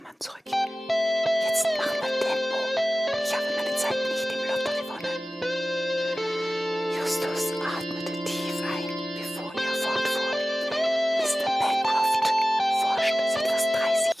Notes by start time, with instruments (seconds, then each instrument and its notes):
0.46 tonewheel organ A3 C4 G4 C5
0.53 lead electric guitar G5
0.90 lead electric guitar E5
1.26 lead electric guitar E5
1.65 lead electric guitar D5
2.03 lead electric guitar C5
2.77 lead electric guitar E5
3.07 lead electric guitar C#5
3.14 lead electric guitar D5
3.91 lead electric guitar C5
4.67 lead electric guitar D5
4.98 tonewheel organ F3 D4 E4 C5
5.04 lead electric guitar C5
5.42 lead electric guitar C5
6.18 lead electric guitar A4
9.54 tonewheel organ A3 C4 G4 C5, lead electric guitar C5
9.96 lead electric guitar C5
10.33 lead electric guitar D5
10.72 lead electric guitar E5
11.27 lead electric guitar D5
11.47 lead electric guitar G5
11.85 lead electric guitar A5
12.22 lead electric guitar A5
12.60 lead electric guitar G5
12.98 lead electric guitar E5
13.37 lead electric guitar E5
14.07 tonewheel organ C4 G4 A4 C5